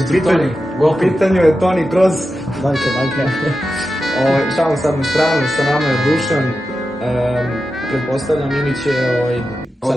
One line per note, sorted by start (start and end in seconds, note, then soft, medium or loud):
0.15 0.48 F#1 medium
0.54 0.80 E3 medium
0.54 0.80 A3 soft
0.54 0.80 B3 soft
0.54 0.80 C#4 soft
0.54 0.80 D4 medium
0.92 1.18 E3 soft
0.92 1.18 A3 soft
0.92 1.18 B3 soft
0.92 1.18 C#4 soft
0.92 1.18 D4 medium
1.30 1.63 F#1 medium
1.30 1.63 F#2 medium
1.69 1.95 E3 soft
1.69 1.95 A3 soft
1.69 1.95 B3 soft
1.69 1.96 C#4 soft
1.69 1.95 D4 medium
2.07 2.33 E3 soft
2.07 2.33 A3 soft
2.07 2.34 B3 soft
2.07 2.34 C#4 soft
2.07 2.34 D4 medium
2.47 2.79 F#1 medium
2.74 3.13 C#5 loud
2.84 3.10 E3 soft
2.84 3.10 A3 soft
2.84 3.10 B3 soft
2.84 3.10 C#4 soft
2.84 3.10 D4 medium
3.11 3.23 B4 medium
3.23 3.49 E3 medium
3.23 3.49 A3 soft
3.23 3.49 B3 soft
3.23 3.49 C#4 soft
3.23 3.49 D4 medium
3.23 3.51 A4 medium
3.50 3.63 G#4 medium
3.62 3.94 F#1 medium
3.62 3.86 F#4 medium
3.88 3.99 A4 medium
4.00 4.26 E3 soft
4.00 4.26 A3 soft
4.00 4.26 B3 soft
4.00 4.26 C#4 soft
4.00 4.26 D4 medium
4.00 4.23 B4 medium
4.26 4.60 G#4 medium
4.38 4.64 E3 medium
4.38 4.64 A3 soft
4.38 4.64 B3 soft
4.38 4.65 C#4 soft
4.38 4.65 D4 medium
4.77 5.09 F#1 medium
4.77 5.09 F#2 medium
5.02 5.43 B4 loud
5.14 5.41 E3 medium
5.14 5.41 A3 soft
5.14 5.41 B3 soft
5.14 5.41 C#4 soft
5.14 5.41 D4 medium
5.41 5.79 A4 loud
5.53 5.79 E3 medium
5.53 5.79 A3 soft
5.53 5.79 B3 soft
5.53 5.79 C#4 soft
5.53 5.79 D4 medium
5.80 6.65 G#4 medium
5.91 6.24 G#2 medium
5.91 6.24 C4 medium
6.30 6.56 F#3 soft
6.30 6.56 G#3 soft
6.30 6.56 A3 soft
6.30 6.56 C4 medium
6.68 6.94 F#3 medium
6.68 6.95 G#3 soft
6.68 6.95 A3 soft
6.68 6.95 C4 medium
7.07 7.40 C#2 medium
7.34 7.50 F#4 medium
7.44 7.71 E3 soft
7.44 7.71 F#3 soft
7.44 7.71 B3 soft
7.44 7.71 C#4 soft
7.44 7.71 D#4 medium
7.49 7.72 G#4 medium
7.72 8.07 G#4 medium
7.83 8.09 E3 soft
7.83 8.09 F#3 soft
7.83 8.10 B3 soft
7.83 8.09 C#4 soft
7.83 8.10 D#4 medium
8.21 8.55 G#1 medium
8.50 8.65 A#4 medium
8.59 8.86 E3 soft
8.59 8.86 F#3 soft
8.59 8.86 B3 soft
8.59 8.87 C#4 soft
8.59 8.87 D#4 medium
8.59 8.86 B4 medium
8.87 9.22 B4 medium
8.98 9.25 E3 soft
8.98 9.25 F#3 soft
8.98 9.25 B3 soft
8.98 9.25 C#4 soft
8.98 9.25 D#4 medium
9.36 9.65 G#1 medium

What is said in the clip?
U pitanju, Toni, u pitanju je Toni Kroos. Danke, danke. Šalno sad na stranu, sa nama je Dušan. Um, pretpostavljam ili će... Ovaj, sad